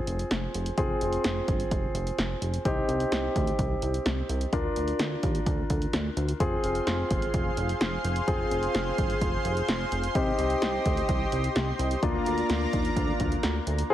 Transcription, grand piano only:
0.00 0.74 C4 medium
0.00 0.74 F4 medium
0.00 0.74 G#4 medium
0.78 2.61 C4 medium
0.78 2.61 F4 medium
0.78 2.61 G#4 medium
2.65 4.49 C4 medium
2.65 4.49 D#4 medium
2.65 4.49 G4 medium
4.53 6.37 D4 medium
4.53 6.37 F4 medium
4.53 6.36 A#4 medium
6.40 8.24 C4 medium
6.40 8.24 F4 medium
6.40 8.24 G#4 medium
8.28 10.11 C4 medium
8.28 10.11 F4 medium
8.28 10.11 G#4 medium
10.15 11.99 C4 medium
10.15 11.99 D#4 medium
10.15 11.99 G4 medium
12.03 13.86 A#3 medium
12.03 13.86 D4 medium
12.03 13.86 F4 medium

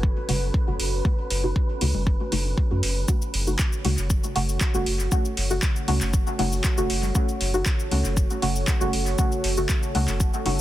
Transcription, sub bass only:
0.00 0.12 F#1 medium
0.29 0.50 F#1 medium
0.67 0.78 F#1 loud
0.80 1.01 F#1 medium
1.30 1.52 F#1 medium
1.81 1.93 C#2 medium
1.95 2.16 F#1 medium
2.32 2.54 F#1 loud
2.71 2.81 F#2 loud
2.83 3.05 F#1 medium
3.34 3.55 F#1 loud
3.85 3.96 C#2 medium
3.98 4.19 F#1 medium
4.36 4.57 F#1 medium
4.74 4.84 F#1 loud
4.87 5.08 F#1 medium
5.37 5.59 F#1 loud
5.88 5.99 C#2 medium
6.02 6.23 F#1 medium
6.39 6.61 F#1 medium
6.78 6.88 F#1 loud
6.90 7.11 F#1 medium
7.41 7.62 F#1 loud
7.92 8.03 C#2 medium
8.05 8.26 F#1 medium
8.42 8.64 F#1 medium
8.81 8.91 F#1 loud
8.93 9.15 F#1 medium
9.44 9.66 F#1 loud
9.95 10.06 C#2 medium
10.08 10.29 F#1 medium
10.46 10.61 F#1 loud

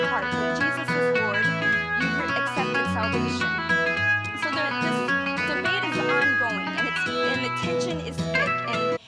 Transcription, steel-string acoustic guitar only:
0.04 0.58 E2 medium
0.31 0.48 E3 medium
0.31 0.49 G#3 loud
0.31 0.49 B3 loud
0.31 0.48 E4 loud
0.50 0.60 B3 medium
0.50 0.59 E4 medium
0.60 1.14 B2 medium
0.88 1.15 E3 medium
0.88 1.15 G#3 medium
0.88 1.16 B3 loud
0.88 1.16 E4 medium
1.17 1.71 A2 medium
1.44 1.61 E3 medium
1.44 1.61 A3 loud
1.44 1.61 C#4 loud
1.44 1.60 E4 loud
1.62 1.72 C#4 medium
1.62 1.72 E4 medium
1.72 2.26 E2 medium
2.01 2.18 E3 medium
2.01 2.18 A3 medium
2.01 2.18 C#4 medium
2.01 2.17 E4 loud
2.19 2.29 C#4 soft
2.19 2.28 E4 medium
2.28 2.83 B2 medium
2.56 2.73 D#3 medium
2.56 2.74 A3 medium
2.56 2.74 B3 loud
2.56 2.73 F#4 loud
2.74 2.85 B3 soft
2.74 2.84 F#4 medium
2.85 3.39 F#2 medium
3.12 3.29 D#3 medium
3.12 3.30 A3 medium
3.12 3.30 B3 medium
3.12 3.29 F#4 loud
3.30 3.41 B3 medium
3.30 3.40 F#4 medium
3.41 3.95 E2 medium
3.69 3.86 E3 medium
3.69 3.86 G#3 medium
3.69 3.87 B3 medium
3.69 3.85 E4 loud
3.86 3.97 B3 soft
3.86 3.97 E4 medium
3.97 4.24 G#2 medium
4.24 4.52 A2 medium
4.53 5.07 B2 medium
4.81 4.98 D#3 medium
4.81 4.98 A3 medium
4.81 4.99 B3 loud
4.81 4.97 F#4 loud
4.99 5.10 B3 medium
4.99 5.09 F#4 medium
5.09 5.63 F#2 medium
5.37 5.54 D#3 medium
5.37 5.54 A3 medium
5.37 5.54 B3 loud
5.37 5.54 F#4 loud
5.55 5.66 B3 medium
5.55 5.65 F#4 medium
5.65 6.19 B2 medium
5.93 6.20 D#3 medium
5.93 6.21 A3 medium
5.93 6.21 B3 loud
5.93 6.21 F#4 loud
6.22 6.49 G#2 medium
6.50 6.77 F#2 loud
6.78 7.32 E2 medium
7.06 7.23 E3 medium
7.06 7.23 G#3 medium
7.06 7.23 B3 loud
7.06 7.22 E4 loud
7.23 7.34 B3 medium
7.23 7.33 E4 medium
7.34 7.88 B2 medium
7.62 7.79 E3 medium
7.62 7.79 G#3 loud
7.62 7.79 B3 medium
7.62 7.78 E4 loud
7.80 7.90 B3 soft
7.80 7.89 E4 medium
7.90 8.44 E2 medium
8.18 8.45 E3 medium
8.18 8.45 G#3 loud
8.18 8.45 B3 medium
8.18 8.45 E4 loud
8.46 8.97 B2 medium
8.73 8.90 E3 medium
8.73 8.90 G#3 loud
8.73 8.91 B3 medium
8.73 8.90 E4 loud
8.92 8.97 B3 soft
8.92 8.97 E4 medium

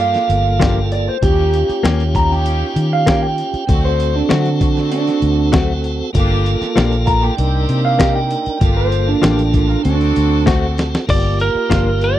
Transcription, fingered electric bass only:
0.00 0.15 G2 medium
0.29 1.08 G1 medium
1.23 1.62 D#2 loud
1.69 muted fingered electric bass stroke soft
1.84 2.62 D#2 loud
2.76 3.41 D#3 medium
3.54 muted fingered electric bass stroke soft
3.69 4.21 D2 loud
4.31 5.09 D3 medium
5.22 6.01 D2 medium
6.15 6.54 G1 loud
6.61 muted fingered electric bass stroke soft
6.77 7.29 A#1 loud
7.39 7.64 C2 loud
7.69 8.35 C3 medium
8.47 muted fingered electric bass stroke soft
8.61 9.14 G1 loud
9.23 9.75 A1 medium
9.85 10.11 D2 loud
10.17 10.95 D2 medium
11.09 11.48 G1 medium
11.55 muted fingered electric bass stroke soft
11.71 12.18 G1 medium

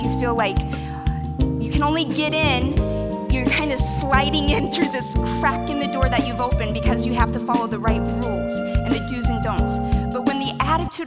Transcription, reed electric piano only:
0.02 1.11 C3 medium
0.02 1.12 C4 medium
0.02 1.12 D#4 medium
0.02 1.13 A#4 medium
1.39 2.48 C3 medium
1.39 2.48 C4 medium
1.39 2.09 D#4 medium
1.39 2.09 A#4 medium
2.09 2.27 D#4 soft
2.09 2.26 C5 medium
2.28 2.43 G4 soft
2.28 2.42 D#5 medium
2.44 2.61 F4 medium
2.44 2.61 D5 medium
2.62 2.94 D#4 soft
2.62 2.77 C5 medium
2.76 3.84 G#3 medium
2.76 3.85 G4 medium
2.76 3.85 A#4 medium
2.76 3.86 C5 medium
2.76 3.86 D#5 medium
4.13 5.15 G#3 medium
4.13 5.15 G4 medium
4.13 5.16 A#4 medium
4.13 5.16 C5 medium
4.13 5.17 D5 medium
5.14 6.24 A#3 medium
5.14 6.25 F4 medium
5.14 6.26 A4 medium
5.14 6.26 D5 medium
6.84 6.92 A3 medium
6.84 7.88 F4 medium
6.84 7.89 A4 medium
6.84 7.88 D5 medium
6.91 7.86 A#3 medium
7.87 8.97 A#3 medium
7.87 8.98 G#4 medium
7.87 8.98 C5 medium
7.87 8.98 D5 medium
7.87 8.99 G5 medium
9.58 10.66 A#3 medium
9.58 10.67 G#4 medium
9.58 10.67 C5 medium
9.58 10.67 D5 medium
9.58 10.68 F5 medium

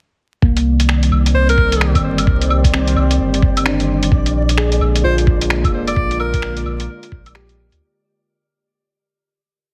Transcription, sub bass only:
0.42 1.10 C2 loud
1.11 1.33 C2 medium
1.34 1.96 C2 medium
1.95 2.26 G1 medium
2.27 2.95 C2 loud
2.96 3.18 C2 medium
3.20 4.11 G1 medium
4.12 4.80 A#1 loud
4.81 5.03 A#1 medium
5.04 5.66 A#1 medium
5.64 5.95 F1 medium
5.96 6.64 A#1 loud
6.66 6.87 A#1 medium
7.12 7.70 A#1 medium
7.72 7.80 D2 medium

